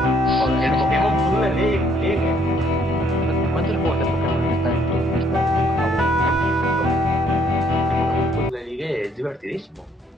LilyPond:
<<
  \new Staff \with { instrumentName = "Melodica" } { \time 4/4 \key e \minor \tempo 4 = 141 g'4 g'2~ g'8 r8 | r1 | r1 | r8 g'4 a'8 b'4. b'8 |
g'4 g'2~ g'8 r8 | }
  \new Staff \with { instrumentName = "Clean electric guitar" } { \time 4/4 \key e \minor <c g c' e'>8 g8 e'8 c'8 e'8 c'8 g8 c'8 | e,8 g8 e'8 b8 e'8 b8 g8 b8 | e,8 g8 e'8 b8 e'8 b8 g8 b8 | e,8 b8 g8 b8 e'8 b8 g8 b8 |
e,8 b8 g8 b8 e'8 b8 g8 b8 | }
  \new Staff \with { instrumentName = "Clean electric guitar" } { \time 4/4 \key e \minor <c g c' e'>8 <g c' e'>8 <c g c' e'>8 <g c' e'>8 <c g c' e'>8 <g c' e'>8 <c g c' e'>8 <g c' e'>8 | <e g b e'>8 <g b e'>8 <e g b e'>8 <g b e'>8 <e g b e'>8 <g b e'>8 <e g b e'>8 <g b e'>8 | <e g b e'>8 <g b e'>8 <e g b e'>8 <g b e'>8 <e g b e'>8 <g b e'>8 <e g b e'>8 <g b e'>8 | <e g b e'>8 <g b e'>8 <e g b e'>8 <g b e'>8 <e g b e'>8 <g b e'>8 <e g b e'>8 <g b e'>8 |
<e g b e'>8 <g b e'>8 <e g b e'>8 <g b e'>8 <e g b e'>8 <g b e'>8 <e g b e'>8 <g b e'>8 | }
  \new Staff \with { instrumentName = "Picked electric bass" } { \clef bass \time 4/4 \key e \minor c,4 c,8 d,8 c,8 d,8 c,8 c,8 | e,,4 e,,8 fis,,8 e,,8 fis,,8 e,,8 e,,8 | e,,4 e,,8 fis,,8 e,,8 fis,,8 e,,8 e,,8 | e,,8 e,,8 e,,8 fis,,8 e,,8 e,,8 e,,8 fis,,8 |
e,,8 e,,8 e,,8 fis,,8 e,,8 e,,8 e,,8 a,,8 | }
>>